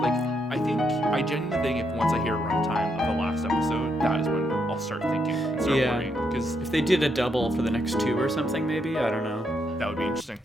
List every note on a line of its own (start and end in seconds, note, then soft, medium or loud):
0.03 0.54 B2 medium
0.03 0.76 D#5 medium
0.03 0.80 G#5 medium
0.55 1.02 D#3 soft
0.55 1.02 G#3 soft
0.55 1.02 D#4 soft
0.79 1.03 D#5 medium
0.79 1.05 F#5 medium
1.03 1.50 D#3 soft
1.03 1.50 G#3 medium
1.03 1.50 D#4 medium
1.03 1.28 D#5 medium
1.03 1.29 G#5 medium
1.52 2.02 E2 medium
1.52 1.99 C#5 medium
1.52 2.02 E5 medium
2.01 2.50 E3 soft
2.01 2.50 G#3 soft
2.01 2.50 C#4 soft
2.01 2.49 G#5 medium
2.01 2.52 B5 medium
2.50 2.97 E3 soft
2.50 2.98 G#3 soft
2.50 2.98 C#4 medium
2.50 2.75 F#5 medium
2.50 2.76 A#5 medium
2.76 2.99 E5 medium
2.76 3.01 G#5 medium
2.99 3.51 D#2 medium
2.99 3.48 D#5 medium
2.99 3.49 G5 medium
3.50 4.00 D#3 soft
3.50 4.00 A#3 soft
3.50 4.00 D#4 soft
3.50 3.99 G5 medium
3.50 4.03 A#5 medium
4.00 4.48 D#3 soft
4.00 4.48 A#3 soft
4.00 4.48 D#4 soft
4.00 4.25 E5 medium
4.00 4.27 G#5 medium
4.26 4.50 G4 medium
4.26 4.51 A#4 medium
4.50 5.02 G#2 medium
4.50 5.00 G#4 medium
4.50 5.01 B4 medium
5.01 5.56 D#3 soft
5.01 5.56 B3 soft
5.01 5.56 D#4 soft
5.01 5.43 B4 medium
5.01 5.45 E5 medium
5.44 5.59 D#5 soft
5.57 6.15 C#2 soft
5.57 6.13 C#3 soft
5.57 6.13 A#3 soft
5.57 6.13 E4 soft
5.57 6.12 A#4 soft
5.57 6.16 C#5 medium
6.15 6.76 D#2 soft
6.15 6.74 G#4 soft
6.15 6.77 B4 medium
6.76 7.36 G#3 soft
6.76 7.36 A#3 soft
6.76 7.35 D#4 soft
6.76 7.38 A#4 soft
7.40 7.93 D#2 soft
7.40 7.91 G3 soft
7.40 7.91 A#3 soft
7.40 7.92 D#4 soft
7.92 8.44 G#2 medium
7.92 8.17 D#4 soft
7.92 8.17 G#4 soft
7.92 8.18 B4 medium
8.17 8.96 C#5 medium
8.44 9.43 G#3 soft
8.44 9.43 B3 soft
8.44 9.43 D#4 soft
8.95 9.43 G#4 medium
8.95 9.43 B4 medium
8.95 9.46 D#5 medium
9.45 9.97 E2 soft
9.45 9.98 C#5 medium
9.97 10.20 G#3 soft
9.97 10.20 B3 soft
9.97 10.20 E4 medium
9.97 10.20 G#4 medium
9.97 10.20 B4 medium